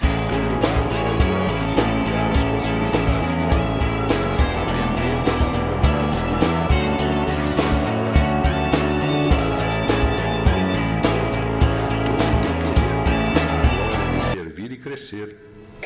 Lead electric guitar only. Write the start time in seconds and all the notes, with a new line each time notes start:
0.91 C#5
1.48 B4
1.63 A4
2.07 A4
3.52 E5
4.39 C5
4.55 A4
4.97 E4
5.85 E5
6.71 C5
6.87 A4
7.31 D4
8.46 A5
9.33 E5
9.60 A5
9.89 A5
10.47 A5
13.08 A5
13.92 E5
14.23 A5